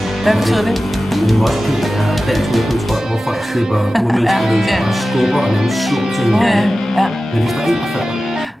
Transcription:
Already playing: distorted electric guitar G2 D3 G3 B3 D4
0.06 picked electric bass G1, distorted electric guitar G2 D3 G3, lead electric guitar B3 B4
0.22 distorted electric guitar G2 D3 G3, picked electric bass G2, lead electric guitar D4 D5, open hi-hat
0.40 picked electric bass G1, distorted electric guitar G2 D3 G3, snare, open hi-hat
0.58 picked electric bass G1, distorted electric guitar G2 D3 G3, open hi-hat
0.75 picked electric bass G1, distorted electric guitar G2 D3 G3, kick, open hi-hat
0.93 picked electric bass G1, distorted electric guitar G2 D3 G3, kick, open hi-hat
1.10 picked electric bass G1, distorted electric guitar G2 D3 G3 B3 D4, snare, open hi-hat
1.27 picked electric bass G1, distorted electric guitar G2 D3 G3, kick, open hi-hat
1.46 picked electric bass G#1, distorted electric guitar G#2 D#3 G#3 C4, lead electric guitar F4 F5, kick, crash
1.50 distorted electric guitar D#4
1.63 picked electric bass G#1, distorted electric guitar G#2 D#3 G#3, open hi-hat
1.81 picked electric bass G#1, distorted electric guitar G#2 D#3 G#3, lead electric guitar D#4 D#5, snare, open hi-hat
1.99 picked electric bass G#1, distorted electric guitar G#2 D#3 G#3, open hi-hat
2.17 picked electric bass G#1, distorted electric guitar G#2 D#3 G#3, lead electric guitar D4, kick, open hi-hat
2.22 lead electric guitar D5
2.35 picked electric bass G#1, distorted electric guitar G#2 D#3 G#3, kick, open hi-hat
2.53 picked electric bass D#2, distorted electric guitar G#2 D#3 G#3, snare, open hi-hat
2.69 picked electric bass G#1, distorted electric guitar G#2 D#3 G#3 C4 D#4, kick, open hi-hat
2.89 lead electric guitar C4 C5, kick, crash
4.28 distorted electric guitar C3 G3 C4, lead electric guitar E4 E5
4.47 lead electric guitar E4 E5
4.82 lead electric guitar D4 D5
5.00 lead electric guitar C4 C5
5.15 distorted electric guitar C3 G3 C4, lead electric guitar C4 C5
5.33 distorted electric guitar C3 G3 C4
5.55 lead electric guitar D4 D5
5.68 distorted electric guitar C3 G3 C4, lead electric guitar E5
5.73 lead electric guitar E4
5.87 lead electric guitar G4 G5
6.56 distorted electric guitar G3 C4
6.60 distorted electric guitar C3
6.74 distorted electric guitar C3 G3 C4
7.08 distorted electric guitar D#3 A#3 D#4
7.47 lead electric guitar F4 F5
7.64 lead electric guitar G4 G5
7.83 lead electric guitar G4 G5
7.98 distorted electric guitar D#3 A#3 D#4, lead electric guitar F4
8.02 lead electric guitar F5
8.15 distorted electric guitar D#3 A#3
8.19 distorted electric guitar D#4
8.36 lead electric guitar D#4 D#5

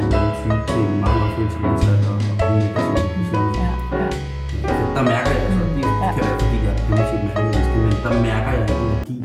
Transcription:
Already playing: upright bass D2
0.11 upright bass C#2, upright piano G#4 B4 E5, kick, crash
0.50 upright piano D#5
0.67 upright bass D#2, upright piano C#3 F#3 B3 E4 C#5, kick, hi-hat pedal, ride
1.06 upright piano E4 G#4 B4, kick, crash
1.26 upright bass E2
1.63 upright piano C#3 F#3 B3 E4
1.81 upright bass G#2, kick, hi-hat pedal, ride
2.01 snare
2.20 snare, ride
2.39 upright bass F#2, upright piano A4 C#5 E5, kick, ride
2.59 snare
2.76 upright piano C#3 F#3 B3 E4 D#5, snare
2.95 upright bass E2, upright piano C#5, kick, hi-hat pedal, ride
3.34 upright piano D#4 F#4 B4, ride
3.54 upright bass B1, kick, ride
3.91 upright piano D#3 G#3 C#4 F#4
4.11 upright bass C#2, kick, hi-hat pedal, ride
4.49 ride
4.64 upright piano D#3 G4
4.68 upright bass E1, upright piano G#3 B3 C#4 D#4 F#4 G#4, kick, ride
5.06 upright piano D#5, muted upright bass stroke
5.25 upright bass F#1, upright piano F#4 G#4 C#5, kick, hi-hat pedal, ride
5.83 upright bass G#1, upright piano D#4 G#4 B4, kick, ride
6.20 upright piano D#3 G#3 C#4 F#4, snare
6.39 upright bass A1, kick, hi-hat pedal, ride
6.77 ride
6.92 upright piano D#5
6.96 upright bass A#1, upright piano G#4 C#5 E5, kick, ride
7.36 upright piano G#4 D#5
7.53 upright bass B1, upright piano D#3 G#3 C#4 F#4, kick, hi-hat pedal, ride
7.91 ride
8.11 upright bass A1, upright piano E4 G4 C#5, kick, snare
8.49 kick
8.68 upright bass C#2, upright piano C#3 F#3 B3 C#4, hi-hat pedal, ride

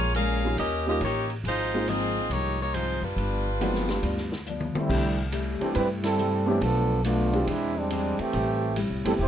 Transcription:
Already playing: upright bass A#1, saxophone section A#3 F4 G#4 C#5
0.14 steel-string acoustic guitar A#2 F3 G#3 C#4, saxophone section C#4 G#4 A#4 F5, hi-hat pedal, ride
0.43 grand piano G3 A#3 C#4 D#4 F4
0.57 upright bass D#2, steel-string acoustic guitar D#3 A#3 C#4 G4, saxophone section C#4 G4 A#4 D#5, ride
0.86 grand piano G3 A#3 C#4 D#4 F4, saxophone section C#4 G4 A#4 D#5
1.00 upright bass A1, steel-string acoustic guitar D#3 A#3 C#4 G4, saxophone section A#3 D#4 G4 C#5, hi-hat pedal, ride
1.30 ride
1.44 upright bass G#1, steel-string acoustic guitar G#2 F3 C4, saxophone section G#3 D#4 F4 C5, ride
1.48 steel-string acoustic guitar D#4
1.74 grand piano G#3 A#3 C4 D#4 F4
1.88 steel-string acoustic guitar G#2 F3 C4 D#4, saxophone section C4 F4 G#4 D#5, hi-hat pedal, ride
2.30 upright bass C2, steel-string acoustic guitar G#2 F3 C4, saxophone section A#3 D#4 G4 C#5, ride
2.34 steel-string acoustic guitar D#4
2.61 saxophone section A#3 D#4 G4 C#5
2.74 steel-string acoustic guitar G#2 F3 C4 D#4, saxophone section G#3 D#4 F4 C5, hi-hat pedal, ride
3.02 upright bass F#1, saxophone section G3 D4 F4 B4
3.16 upright bass G1, steel-string acoustic guitar G2 F3 B3 D4, ride
3.60 steel-string acoustic guitar G2 F3 B3 D4, grand piano G#3 A#3 C4 D#4 F#4, hi-hat pedal, ride
3.75 snare
3.88 grand piano G3 A3 B3 D4 F4, snare, ride
4.02 upright bass D2, steel-string acoustic guitar G2 F3 B3 D4, ride
4.17 snare
4.32 snare
4.46 steel-string acoustic guitar G2 F3 B3 D4, hi-hat pedal
4.60 high tom
4.74 trombone section G3 A3 C4 E4, muted upright bass stroke, high tom
4.89 upright bass C2, steel-string acoustic guitar C3 G3 A3, grand piano G3 A3 C4 D4 E4, kick, crash
4.93 steel-string acoustic guitar E4
5.32 steel-string acoustic guitar C3 G3 A3 E4, hi-hat pedal, ride
5.61 trombone section E3 A3 C4 G4, grand piano G3 A3 C4 D4 E4, muted upright bass stroke, ride
5.74 upright bass G2, steel-string acoustic guitar C3 G3 A3 E4, trombone section G3 C4 E4 B4, ride
6.03 trombone section G3 C4 E4 A4, snare, ride
6.17 steel-string acoustic guitar C3 G3 A3 E4, hi-hat pedal
6.46 trombone section E3 A3 C4 G4, grand piano A3 B3 C#4 D4 G4
6.60 upright bass B1, steel-string acoustic guitar B2 F3 A3 D4, trombone section F3 B3 D4 A4, ride
7.03 steel-string acoustic guitar B2 F3 A3 D4, trombone section A3 B3 D4 F4, hi-hat pedal, ride
7.33 grand piano G#3 C4 D4 E4 G4, ride
7.45 upright bass E2, steel-string acoustic guitar E3 C4 D4 G#4, trombone section G#3 C4 D4 E4, ride
7.75 trombone section G3 G#3 C4 D4
7.90 steel-string acoustic guitar E3 C4 D4 G#4, hi-hat pedal, ride
8.19 trombone section E3 A3 C4 G4, muted upright bass stroke, ride
8.32 upright bass A1, steel-string acoustic guitar A2 G3 C4 E4, ride
8.76 steel-string acoustic guitar A2 G3 C4 E4, hi-hat pedal, ride
8.90 upright bass C2
9.05 upright bass G#1, trombone section G3 C4 E4 A4, grand piano A3 B3 C4 E4 G4, ride
9.18 upright bass E1, steel-string acoustic guitar A2 G3 C4 E4, trombone section A3 E4 G4 C5

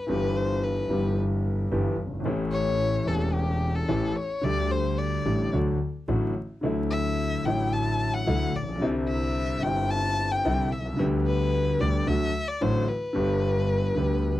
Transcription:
0.07 grand piano G1 G2 E3 G3 B3 G4, double bass G1, violin B4
0.37 violin C5
0.64 violin B4
0.88 grand piano G1 G2 E3 G3 B3 G4, double bass G1
1.71 double bass G1, grand piano G1 G2 E3 G3 B3 G4
1.98 double bass G1
2.06 grand piano F#1
2.13 grand piano G1
2.19 grand piano G#1
2.23 grand piano A1 A2 E3 A3 C#4, double bass A1
2.28 grand piano G4
2.52 violin C#5
3.05 grand piano E1 E2 E3 A3 C#4, double bass E1, violin A4
3.09 grand piano G4
3.34 violin G4
3.75 violin A4
3.88 double bass A1, grand piano A1 A2 E3 A3 C#4 G4
4.16 violin C#5
4.42 double bass D2, grand piano D2 D3 G3 A3 G4, violin D5
4.71 violin C5
4.98 violin D5
5.25 double bass A1, grand piano A1 A2 D3 G3 A3 G4
5.53 double bass D2, grand piano D2 D3 F#3 A3 F#4
6.08 double bass A1, grand piano A1 A2 D3 F#3 A3 F#4
6.63 double bass D2, grand piano D2 D3 F#3 A3 E4
6.90 violin E5
7.44 double bass A1, grand piano A1 A2 D3 F#3 A3 E4, violin G5
7.73 violin A5
8.14 violin F#5
8.27 grand piano D2 D3 F#3 A3 E4, double bass D2
8.55 double bass A#1, violin D5
8.62 grand piano A1
8.69 grand piano A#1
8.75 grand piano B1
8.80 grand piano C2 C3 D3 G3 C4 E4, double bass C2
9.08 violin E5
9.61 double bass G1, grand piano G1 G2 D3 G3 C4, violin G5
9.66 grand piano E4
9.91 violin A5
10.32 violin G5
10.45 double bass C2, grand piano C2 C3 D3 G3 C4 E4
10.72 double bass C2, violin E5
10.79 grand piano B1
10.85 grand piano C2
10.92 grand piano C#2
10.97 double bass D2, grand piano D2 D3 G3 B3 G4
11.26 violin B4
11.80 double bass D2, grand piano D2 D3 G3 B3 G4, violin D5
12.07 grand piano D2 D3 F#3 A3 F#4, double bass D2, violin E5
12.48 violin D5
12.61 grand piano A1 A2 D3 F#3 A3 F#4, double bass A1, violin C5
12.88 violin B4
13.13 grand piano G1 G2 D3 G3 B3, double bass G1
13.17 grand piano G4
13.95 grand piano D2 D3 G3 B3 G4, double bass D2

